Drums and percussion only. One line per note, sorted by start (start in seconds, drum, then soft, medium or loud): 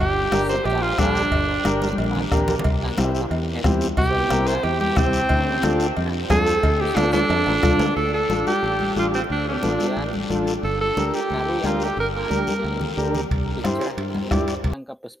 0.00 long guiro medium
0.32 bombo rim medium
0.32 cowbell medium
0.32 high conga medium
0.32 short guiro medium
0.49 short guiro medium
0.65 cowbell medium
0.65 high conga soft
0.65 long guiro medium
0.98 bombo low medium
0.98 bombo rim medium
0.98 cowbell medium
0.98 high conga medium
0.98 short guiro medium
1.15 short guiro medium
1.32 bombo low medium
1.32 cowbell loud
1.32 long guiro medium
1.65 bombo rim medium
1.65 cowbell medium
1.65 high conga medium
1.65 short guiro medium
1.82 high conga medium
1.82 short guiro medium
1.93 high conga medium
1.98 cowbell medium
1.98 long guiro medium
2.04 high conga medium
2.15 low conga medium
2.32 bombo low medium
2.32 bombo rim medium
2.32 cowbell medium
2.32 short guiro medium
2.37 low conga medium
2.48 low conga loud
2.48 short guiro medium
2.59 low conga loud
2.64 bombo low medium
2.64 cowbell loud
2.64 high conga soft
2.64 long guiro medium
2.98 bombo rim medium
2.98 cowbell medium
2.98 high conga medium
2.98 short guiro medium
3.15 short guiro medium
3.31 cowbell medium
3.31 high conga soft
3.31 long guiro medium
3.64 bombo low medium
3.64 bombo rim medium
3.64 cowbell medium
3.64 high conga medium
3.64 low timbale medium
3.64 short guiro medium
3.81 short guiro medium
3.97 bombo low medium
3.97 cowbell loud
3.97 high conga soft
3.97 long guiro medium
4.30 bombo rim medium
4.30 cowbell medium
4.30 high conga loud
4.30 short guiro medium
4.47 short guiro medium
4.63 cowbell medium
4.63 high conga soft
4.63 long guiro medium
4.81 high conga medium
4.96 bombo low medium
4.96 bombo rim medium
4.96 cowbell medium
4.96 high conga medium
4.96 low conga medium
4.96 short guiro medium
5.13 short guiro medium
5.29 bombo low medium
5.29 cowbell loud
5.29 high conga soft
5.29 long guiro medium
5.63 bombo rim medium
5.63 cowbell medium
5.63 high conga loud
5.63 short guiro medium
5.80 short guiro medium
5.97 cowbell medium
5.97 high conga soft
5.97 long guiro medium
6.30 bombo low medium
6.30 bombo rim medium
6.30 cowbell medium
6.30 high conga medium
6.30 low timbale medium
6.30 short guiro medium
6.47 short guiro medium
6.63 bombo low medium
6.63 cowbell loud
6.63 long guiro medium
6.96 bombo rim medium
6.96 cowbell medium
6.96 high conga medium
6.96 high timbale medium
6.96 short guiro medium
7.13 high conga medium
7.13 high timbale loud
7.13 short guiro medium
7.29 cowbell medium
7.29 high conga soft
7.29 high timbale medium
7.29 long guiro medium
7.46 low timbale medium
7.63 bombo low medium
7.63 bombo rim medium
7.63 cowbell medium
7.63 high conga medium
7.63 low conga medium
7.63 short guiro medium
7.79 low timbale loud
7.79 short guiro medium
7.96 high conga soft
7.96 long guiro medium
8.30 high conga medium
8.30 short guiro medium
8.47 high conga medium
8.47 short guiro medium
8.64 high conga soft
8.64 long guiro medium
8.80 high conga medium
8.96 high conga medium
8.96 short guiro medium
9.14 short guiro medium
9.30 high conga soft
9.30 long guiro medium
9.63 high conga medium
9.63 short guiro medium
9.80 high conga medium
9.80 short guiro medium
9.97 high conga soft
9.97 long guiro medium
10.13 high conga medium
10.30 high conga medium
10.30 short guiro medium
10.47 short guiro medium
10.63 high conga soft
10.63 long guiro medium
10.97 high conga medium
10.97 short guiro medium
11.14 short guiro medium
11.30 high conga soft
11.30 long guiro medium
11.64 high conga medium
11.64 short guiro medium
11.80 short guiro medium
11.97 high conga soft
11.97 long guiro medium
12.31 high conga medium
12.31 short guiro medium
12.47 high conga medium
12.47 short guiro medium
12.65 long guiro medium
12.81 low conga medium
12.98 short guiro medium
13.15 low conga medium
13.15 short guiro medium
13.31 bombo low medium
13.31 high conga soft
13.31 high timbale medium
13.31 long guiro medium
13.64 bombo rim medium
13.64 high conga medium
13.64 high timbale medium
13.64 short guiro medium
13.81 high timbale medium
13.81 short guiro medium
13.98 high conga soft
13.98 high timbale medium
13.98 long guiro medium
14.15 high conga medium
14.31 bombo low medium
14.31 bombo rim medium
14.31 high conga medium
14.31 high timbale medium
14.31 low timbale medium
14.31 short guiro medium
14.48 high timbale medium
14.48 short guiro medium
14.64 bombo low medium
14.64 high conga soft
14.64 high timbale medium
14.64 long guiro medium